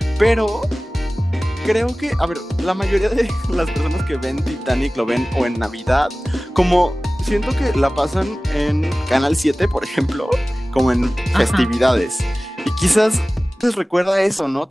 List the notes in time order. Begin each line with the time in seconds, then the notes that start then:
Already playing: A#3 C4 D#4 G4 A#4 A#5
0.01 C2, open hi-hat, tambourine
0.16 closed hi-hat, tambourine
0.24 F4 C6, kick, tambourine
0.39 closed hi-hat
0.48 open hi-hat, tambourine
0.63 kick, closed hi-hat, tambourine
0.71 snare, tambourine
0.95 F1 D#4 G4 A#4, open hi-hat, tambourine
1.10 closed hi-hat, tambourine
1.18 F2, tambourine
1.33 D#4 G4 A#4, snare
1.41 D#4 G4 A#4 C6, finger snap, kick, open hi-hat, tambourine
1.56 D#4 G4 A#4, closed hi-hat, tambourine
1.65 snare, tambourine
1.80 kick, closed hi-hat
1.88 A4, open hi-hat, tambourine
2.03 G1, closed hi-hat, tambourine
2.12 G1 D6, kick, tambourine
2.27 closed hi-hat
2.35 open hi-hat, tambourine
2.50 kick, closed hi-hat, tambourine
2.59 snare, tambourine
2.82 G1 F4 A4 A#4 C5, open hi-hat, tambourine
2.97 A5, closed hi-hat, tambourine
3.05 tambourine
3.29 F1 D6, finger snap, kick, open hi-hat, tambourine
3.44 G1, closed hi-hat, tambourine
3.52 snare, tambourine
3.67 F4 A4 A#4 C5, closed hi-hat
3.76 D2, open hi-hat, tambourine
3.91 closed hi-hat, tambourine
3.99 F6, kick, tambourine
4.14 closed hi-hat
4.22 open hi-hat, tambourine
4.38 kick, closed hi-hat, tambourine
4.46 snare, tambourine
4.61 closed hi-hat
4.69 G1 F4 A4 A#4 C5, open hi-hat, tambourine
4.84 closed hi-hat, tambourine
4.95 tambourine
5.08 F4 A4 A#4 C5, snare
5.16 D2 F4 A4 A#4 C5 A#5, finger snap, kick, open hi-hat, tambourine
5.31 D2 F4 A4 A#4 C5, closed hi-hat, tambourine
5.40 snare, tambourine
5.55 kick, closed hi-hat
5.64 open hi-hat, tambourine
5.79 closed hi-hat, tambourine
5.87 F1 D#4 G4 A#5, kick, tambourine
6.02 closed hi-hat
6.10 open hi-hat, tambourine
6.25 kick, closed hi-hat, tambourine
6.33 snare, tambourine
6.56 F1 D#4 G4 A#4, open hi-hat, tambourine
6.72 closed hi-hat, tambourine
6.81 tambourine
6.88 A#5
7.04 D#1 A#5, finger snap, kick, open hi-hat, tambourine
7.19 F1, closed hi-hat, tambourine
7.28 snare, tambourine
7.42 D#4 G4 A#4, closed hi-hat
7.50 C2, open hi-hat, tambourine
7.66 closed hi-hat, tambourine
7.74 D5 C6, kick, tambourine
7.90 closed hi-hat
7.98 open hi-hat, tambourine
8.13 kick, closed hi-hat, tambourine
8.21 snare, tambourine
8.44 F1 D#4 G4 A#4, open hi-hat, tambourine
8.60 closed hi-hat, tambourine
8.68 F2, tambourine
8.83 D#4 G4 A#4, snare
8.91 D#4 G4 A#4 C6, finger snap, kick, open hi-hat, tambourine
9.06 D#4 G4 A#4, closed hi-hat, tambourine
9.15 snare, tambourine
9.30 kick, closed hi-hat
9.39 A#3 F4 A5, open hi-hat, tambourine
9.53 G1, closed hi-hat, tambourine
9.62 G1 C6, kick, tambourine
9.77 closed hi-hat
9.85 open hi-hat, tambourine
10.00 kick, closed hi-hat, tambourine
10.09 snare, tambourine
10.32 G1 F4 A4 A#4 C5, open hi-hat, tambourine
10.47 closed hi-hat, tambourine
10.56 tambourine
10.79 F1 C6, finger snap, kick, open hi-hat, tambourine
10.94 G1, closed hi-hat, tambourine
11.03 snare, tambourine
11.17 F4 A4 A#4 C5 A5, closed hi-hat
11.26 D2, open hi-hat, tambourine
11.41 closed hi-hat, tambourine
11.49 D6, kick
11.65 closed hi-hat
11.73 finger snap, open hi-hat, tambourine
11.88 kick, closed hi-hat, tambourine
11.96 snare, tambourine
12.12 closed hi-hat
12.20 G1 F4 A4 A#4 C5, open hi-hat, tambourine
12.35 closed hi-hat, tambourine
12.44 tambourine
12.58 F4 A4 A#4 C5, snare
12.67 D6, finger snap, kick, open hi-hat, tambourine
12.81 A#1 F4 A4 A#4 C5, closed hi-hat, tambourine
12.90 snare, tambourine
13.05 closed hi-hat
13.13 D2 F4 A4 A#4 C5, open hi-hat, tambourine
13.29 F1, closed hi-hat, tambourine
13.37 F1 G4, kick, tambourine
13.52 C5, closed hi-hat
13.60 finger snap, open hi-hat, tambourine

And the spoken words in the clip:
pero creo que, a ver, la mayoría de las personas que ven Titanic lo ven o en Navidad, como siento que la pasan en Canal 7, por ejemplo, como en festividades. Y quizás les recuerda eso, ¿no?